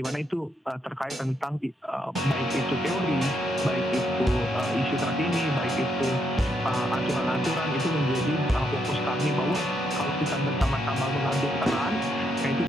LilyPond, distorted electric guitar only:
\new Staff \with { instrumentName = "Distorted electric guitar" } { \time 6/8 \key fis \phrygian \tempo 4. = 57 r2. | <fis ais cis' fis'>4. <fis ais cis' fis'>4. | <fis ais cis' fis'>4. <fis ais cis' fis'>4. | <fis b d' fis'>4. <fis b d' fis'>4. |
<fis b d' fis'>4. <fis b d' fis'>4. | <ais cis' fis'>4. <ais cis' fis'>4. | }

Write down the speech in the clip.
mana itu uh, terkait tentang uh, baik itu teori, baik itu uh, isu terkini, baik itu aturan-aturan uh, itu menjadi uh, fokus kami bahwa kalau kita bersama-sama mengambil peran, nah itu